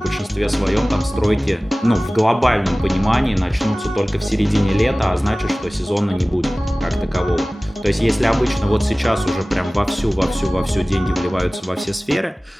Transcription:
Already playing: F#4
0.06 G#1, closed hi-hat
0.19 G#3, closed hi-hat
0.30 G#1, closed hi-hat
0.43 G#3, muted conga
0.53 G#1, snare, closed hi-hat, high conga
0.67 snare, closed hi-hat
0.76 B3, snare, closed hi-hat, muted conga, low conga
0.90 C#4, snare, closed hi-hat
1.01 kick, closed hi-hat
1.14 C#2 C#4, high conga
1.23 G#3, kick, closed hi-hat, muted conga
1.38 snare
1.48 closed hi-hat
1.61 G#1, muted conga
1.71 C#4, snare, closed hi-hat
1.85 F#4, closed hi-hat, high conga
1.95 G#1, open hi-hat
2.09 G#3, muted conga
2.19 closed hi-hat
2.32 G#3
2.42 D#1, kick, closed hi-hat, muted conga, high conga
2.56 D#1
2.66 D#1 B3, snare, closed hi-hat, low conga
2.79 C#4, kick
2.89 snare, closed hi-hat, muted conga
3.03 C#4, closed hi-hat, high conga
3.13 G#3, kick, closed hi-hat
3.26 muted conga
3.37 kick, closed hi-hat
3.51 G#1, kick
3.60 C#4, snare, closed hi-hat
3.73 F#4, muted conga, high conga
3.84 G#1, closed hi-hat
3.97 G#3, closed hi-hat
4.08 G#1, closed hi-hat, muted conga
4.21 G#3
4.31 G#1, closed hi-hat, high conga
4.45 snare
4.54 B3, snare, closed hi-hat, muted conga, low conga
4.68 C#4, snare
4.79 kick, closed hi-hat
4.92 C#2 C#4, muted conga, high conga
5.02 G#3, kick, closed hi-hat, muted conga
5.16 snare
5.26 F#4, closed hi-hat
5.40 G#1
5.49 C#4, snare, closed hi-hat, muted conga
5.63 closed hi-hat, high conga
5.73 G#1, open hi-hat
5.87 G#3, muted conga
5.97 closed hi-hat
6.10 G#3
6.20 D#1, kick, closed hi-hat, high conga
6.33 D#1, muted conga
6.43 D#1 B3, snare, closed hi-hat, low conga
6.57 C#4, kick
6.67 kick, closed hi-hat, muted conga
6.81 C#4, snare, high conga
6.91 G#3, kick, closed hi-hat
7.14 F#4, kick, closed hi-hat, muted conga
7.28 G#1, kick
7.38 C#4, snare, closed hi-hat
7.52 muted conga, high conga
7.61 G#1, closed hi-hat
7.76 G#3, closed hi-hat
7.85 G#1, closed hi-hat
7.99 G#3, muted conga
8.09 G#1, snare, closed hi-hat, high conga
8.23 snare, closed hi-hat
8.33 B3, snare, closed hi-hat, muted conga, low conga
8.46 C#4, snare, closed hi-hat
8.57 kick, closed hi-hat
8.70 C#2 C#4, high conga
8.80 G#3, kick, closed hi-hat, muted conga
8.94 snare
9.04 F#4, closed hi-hat
9.17 G#1, muted conga
9.27 C#4, snare, closed hi-hat
9.40 closed hi-hat, high conga
9.50 G#1, snare, closed hi-hat
9.64 G#3, snare, muted conga
9.75 kick, closed hi-hat
9.88 G#3, snare, closed hi-hat
9.98 D#1, snare, muted conga, high conga
10.11 D#1, kick, closed hi-hat
10.21 D#1 B3, snare, closed hi-hat, low conga
10.35 C#4, snare
10.45 kick, closed hi-hat, muted conga
10.58 C#4, high conga
10.69 G#3, kick, closed hi-hat
10.83 muted conga
10.92 F#4, kick, closed hi-hat
11.06 G#1, kick
11.16 C#4, snare, closed hi-hat
11.30 muted conga, high conga
11.40 G#1, closed hi-hat
11.53 G#3, closed hi-hat
11.63 closed hi-hat, muted conga
11.77 G#3, snare
11.87 closed hi-hat, high conga
12.10 B3, snare, closed hi-hat, muted conga, low conga

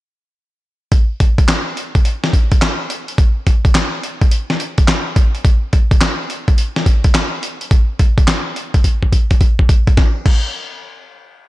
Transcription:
0.92 kick, closed hi-hat
1.20 kick, closed hi-hat
1.38 kick, closed hi-hat
1.48 snare, clap, closed hi-hat
1.77 closed hi-hat
1.95 kick, closed hi-hat
2.05 closed hi-hat
2.24 snare
2.33 kick, closed hi-hat
2.52 kick, closed hi-hat
2.62 snare, clap, closed hi-hat
2.90 closed hi-hat
3.08 closed hi-hat
3.18 kick, closed hi-hat
3.47 kick, closed hi-hat
3.65 kick, closed hi-hat
3.75 snare, clap, closed hi-hat
4.03 closed hi-hat
4.22 kick, closed hi-hat
4.31 closed hi-hat
4.50 snare
4.60 closed hi-hat
4.78 kick, closed hi-hat
4.88 snare, clap, closed hi-hat
5.16 kick, closed hi-hat
5.35 closed hi-hat
5.45 kick, closed hi-hat
5.73 kick, closed hi-hat
5.91 kick, closed hi-hat
6.01 snare, clap, closed hi-hat
6.30 closed hi-hat
6.48 kick, closed hi-hat
6.58 closed hi-hat
6.76 snare
6.86 kick, closed hi-hat
7.04 kick, closed hi-hat
7.14 snare, clap, closed hi-hat
7.43 closed hi-hat
7.61 closed hi-hat
7.71 kick, closed hi-hat
7.99 kick, closed hi-hat
8.18 kick, closed hi-hat
8.28 snare, clap, closed hi-hat
8.56 closed hi-hat
8.74 kick, closed hi-hat
8.84 kick, closed hi-hat
9.03 kick
9.12 kick, closed hi-hat
9.31 kick, closed hi-hat
9.41 kick, closed hi-hat
9.59 kick
9.69 kick, closed hi-hat
9.87 kick, closed hi-hat
9.97 kick, snare
10.26 kick, crash

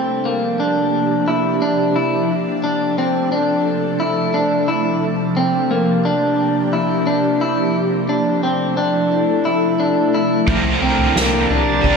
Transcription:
Already playing: C3 F3 A#3 C4 D4 G4
0.25 A#3
0.60 D4
1.28 E4
1.62 D4
1.96 E4
2.30 C3 A3 A4
2.64 D4
2.98 C4
3.32 D4
4.00 E4
4.34 D4
4.68 E4
5.02 A#3 D4 G4
5.37 C4
5.71 A#3
6.05 D4
6.73 E4
7.07 D4
7.41 E4
7.75 A3 E4 A4
8.09 D4
8.43 C4
8.77 D4
9.45 E4
9.80 D4
10.14 E4
10.47 C2 C3 F3 A#3 C4 D4 G4 A#4, kick, floor tom
10.81 C2 C4 D4 A#4 D5
10.85 C4
10.99 floor tom
11.16 C2 A#3, snare
11.50 C2 D4, floor tom
11.81 C2 F3, kick, floor tom
11.85 C4 D4
11.92 A#4

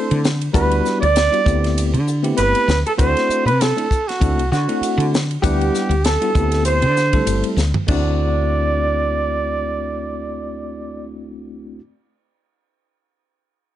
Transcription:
Already playing: A3 C4 D4 E4 A4 C5
0.11 D3, ride
0.24 snare, hi-hat pedal
0.41 ride
0.53 D2 G3 B3 D4 E4 F#4 B4, kick, hi-hat pedal, ride
0.71 ride
0.85 snare, hi-hat pedal
1.01 D2 D5, ride
1.16 snare, hi-hat pedal, ride
1.31 G3 B3 D4 E4 F#4, ride
1.45 D2 A3 B3 C4 E4 G4, kick, hi-hat pedal
1.64 snare, ride
1.78 hi-hat pedal, ride
1.94 D3, ride
2.06 E4 G4, hi-hat pedal
2.23 A3 B3 C4 E4 G4, ride
2.37 G1 B4, hi-hat pedal, ride
2.55 ride
2.68 D2, snare, hi-hat pedal
2.86 A4, ride
2.97 D2 A3 C4 D4 E4 F#4 C5, kick, hi-hat pedal, ride
3.17 snare, ride
3.29 muted fretless electric bass stroke, hi-hat pedal
3.45 C3 B4, ride
3.61 A4, snare, hi-hat pedal, ride
3.76 A3 C4 D4 E4 A4, ride
3.90 E4, kick, hi-hat pedal
4.08 F#4, snare, ride
4.20 D2 A3 C4 D4 E4 A4, kick, hi-hat pedal, ride
4.37 C2, ride
4.52 D3 E4 F#4 A4, snare, hi-hat pedal
4.68 A3 C4 D4 E4 F#4, ride
4.81 muted fretless electric bass stroke, hi-hat pedal, ride
4.98 D3, ride
5.14 snare, hi-hat pedal
5.31 ride
5.42 D2 G3 B3 D4 E4 G4 F#5, kick, hi-hat pedal, ride
5.61 ride
5.75 snare, hi-hat pedal
5.89 D2, ride
6.04 A4, snare, hi-hat pedal, ride
6.21 G3 B3 D4 E4 F#4, ride
6.35 D2 A3 B3 C4 E4 G4, kick, hi-hat pedal
6.52 snare, ride
6.65 C5, hi-hat pedal, ride
6.82 D3, ride
6.96 E4 G4, snare, hi-hat pedal
7.13 G3 A3 C4 E4 A4, kick, ride
7.26 G1, hi-hat pedal, ride
7.44 ride
7.56 D2, snare, hi-hat pedal
7.74 floor tom
7.87 D2 A3 C4 D4 E4 D5, kick, crash
7.91 F#4

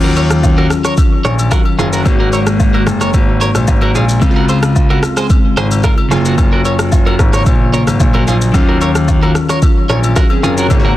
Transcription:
Already playing: D#2 D#3 F#3 C#4 F4
0.04 F#4 A#4
0.16 A#4 C#5, high agogo, shaker
0.31 cross-stick, shaker
0.43 kick, low woodblock, shaker
0.58 F#4 A#4, high agogo
0.70 cross-stick, shaker
0.85 A#4 C#5, cross-stick, shaker
0.98 kick, high agogo, shaker
1.25 A#1 A#4 C#5, cross-stick, shaker
1.39 high agogo, shaker
1.50 D#3 F#3 C#4 F4 F#4 A#4, kick, cross-stick, low woodblock, shaker
1.65 high agogo
1.79 F#1 F4 G#4, shaker
1.93 F#4 A#4, shaker
2.03 G#1 C#3 G#3 A#3, kick, high agogo, shaker
2.08 F#4
2.20 F#4 A#4
2.33 A#4 C#5, high agogo, shaker
2.47 cross-stick, shaker
2.60 kick, low woodblock, shaker
2.74 F#4 A#4, high agogo
2.87 F#1, cross-stick, shaker
3.01 A#4 C#5, cross-stick, shaker
3.14 G#1, kick, high agogo, shaker
3.41 A#4 C#5, shaker
3.55 A#1, cross-stick, high agogo, shaker
3.68 G#1, kick, low woodblock, shaker
3.81 F#4 A#4, high agogo
3.95 A#1 F4 G#4, shaker
4.09 shaker
4.19 C#2 C#3 G#3 C4, kick, high agogo, shaker
4.24 D#4
4.31 F4
4.36 F#4 A#4
4.49 G#4 C5, high agogo, shaker
4.63 cross-stick, shaker
4.76 kick, low woodblock, shaker
4.90 F#4 A#4, high agogo
5.03 cross-stick, shaker
5.17 G#4 C5, cross-stick, shaker
5.30 kick, high agogo, shaker
5.57 G#1 G#4 C5, cross-stick, shaker
5.71 high agogo, shaker
5.84 F4 A#4, kick, cross-stick, low woodblock, shaker
5.98 high agogo
6.09 F#1 C#3 F#3 A#3 F4 G#4, shaker
6.13 F4
6.25 F#4 A#4, shaker
6.38 F#1, kick, high agogo, shaker
6.53 F#4 A#4
6.65 A#4 C#5, high agogo, shaker
6.79 cross-stick, shaker
6.92 kick, low woodblock, shaker
7.06 F#4 A#4, high agogo
7.19 G#1, kick, cross-stick, shaker
7.33 A#4 C#5, cross-stick, shaker
7.46 A#1, kick, high agogo, shaker
7.72 C#3 F#3 A#3 F4 A#4 C#5, shaker
7.87 G#1, cross-stick, high agogo, shaker
8.00 A#1, kick, low woodblock, shaker
8.14 F#4 A#4, high agogo
8.28 A#1 F4 G#4, shaker
8.41 shaker
8.52 D#2 D#3 F#3 C#4, kick, high agogo, shaker
8.57 F4
8.69 F#4 A#4
8.81 A#4 C#5, high agogo, shaker
8.95 cross-stick, shaker
9.08 kick, low woodblock, shaker
9.23 F#4 A#4, high agogo
9.35 cross-stick, shaker
9.49 A#4 C#5, cross-stick, shaker
9.62 kick, high agogo, shaker
9.89 A#1 A#4 C#5, cross-stick, shaker
10.04 high agogo, shaker
10.16 F#4 A#4, kick, cross-stick, low woodblock, shaker
10.30 C4 G#4, high agogo
10.43 F#1 C#4 F4 G#4 A#4, shaker
10.57 F4 F#4 A#4 C#5, shaker
10.68 G#1 C#3 G#3 A#3, kick, high agogo, shaker
10.73 F4
10.79 F#4
10.85 F#4 A#4

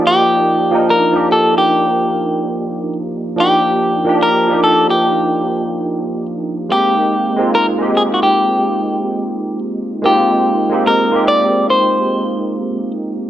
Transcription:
Already playing: F3 A#3 D#4 G4 D5 D#5
0.07 G4
0.71 F3 A#3 D4 D#4
0.75 A#4
0.90 A#4
1.12 F3 A#3 D4 D#4
1.16 G4
1.32 A4
1.58 G4
3.36 F3 A#3 D4 D#4
3.40 G4
4.04 F3 A#3 D4 D#4
4.09 G4
4.23 A#4
4.47 F3 A#3 D4 D#4
4.52 G4
4.64 A4
4.90 G4
6.69 G#3 A#3 C4 D#4 G4
6.74 G4
7.36 G#3 A#3 C4 D#4
7.41 F4
7.55 A#4
7.78 G#3 A#3 C4 D#4
7.82 G4
7.97 G#4
8.14 F#4
8.23 G4
10.02 G#3 A#3 C4 D#4 G4
10.06 F4
10.70 G#3 A#3 C4 D#4
10.74 G4
10.87 A#4
11.11 G#3 A#3 C4 D#4
11.16 G4
11.28 D5
11.70 C5

